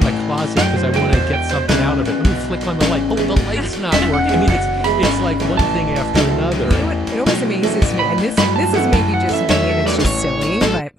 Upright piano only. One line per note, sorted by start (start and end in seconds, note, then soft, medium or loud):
0.93 1.11 E3 medium
0.93 1.11 G#3 medium
0.93 1.11 B3 medium
0.93 1.11 E4 medium
0.93 1.11 G#4 medium
1.69 2.02 E3 medium
1.69 2.02 G#3 medium
1.69 2.02 B3 medium
1.69 2.02 E4 medium
1.69 2.03 G#4 medium
3.15 3.33 E3 medium
3.15 3.34 G#3 medium
3.15 3.34 B3 medium
3.15 3.35 E4 medium
3.15 3.35 G#4 medium
4.28 4.45 E3 medium
4.28 4.45 G#3 medium
4.28 4.46 B3 medium
4.28 4.46 E4 medium
4.28 4.46 G#4 loud
4.84 5.01 E3 medium
4.84 5.02 G#3 medium
4.84 5.02 B3 medium
4.84 5.02 E4 medium
4.84 5.02 G#4 loud
5.40 6.11 E3 medium
5.40 6.11 A3 medium
5.40 6.11 C#4 medium
5.40 6.11 E4 medium
5.40 6.11 A4 medium
6.14 6.99 E3 medium
6.14 6.99 A3 medium
6.14 7.00 C#4 medium
6.14 7.00 E4 medium
6.14 7.00 A4 medium
7.62 7.80 E3 medium
7.62 7.80 A3 medium
7.62 7.80 C#4 medium
7.62 7.81 E4 medium
7.62 7.81 A4 loud
8.73 8.91 E3 loud
8.73 8.91 A3 medium
8.73 8.91 C#4 medium
8.73 8.91 E4 medium
8.73 8.91 A4 loud
9.29 9.47 E3 medium
9.29 9.47 A3 medium
9.29 9.47 C#4 medium
9.29 9.48 E4 medium
9.29 9.48 A4 medium
9.83 10.04 E3 medium
9.83 10.04 A3 medium
9.83 10.04 C#4 medium
9.83 10.05 E4 medium
9.83 10.05 B4 medium